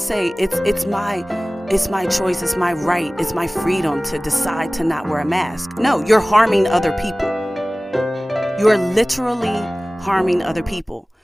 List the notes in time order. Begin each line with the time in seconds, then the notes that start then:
Already playing: C2 G3 C4 E4
0.12 A#4
0.52 F2 C5
0.92 F5
1.30 A3 C4 F4 E5
1.68 D5
2.05 C2 C5
2.42 A#4
2.82 G3 C4 D4
3.17 A4
3.55 C#2 G4
3.91 A#4
4.31 A#3 C4 C#4
5.04 F2
5.77 A3 C4 F4
6.11 A4
6.47 G2 B4
6.77 G5
6.83 F5
7.19 B3 D4 G4 E5
7.56 D5
7.93 C3 C5
8.30 D5
8.36 E5
8.42 D5
8.67 C3 E5
9.41 F2 F5
9.46 G5
9.54 F5
10.16 A3 C4 F4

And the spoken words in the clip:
say it's it's my it's my choice, it's my right, it's my freedom to decide to not wear a mask. No, you're harming other people. You are literally harming other people.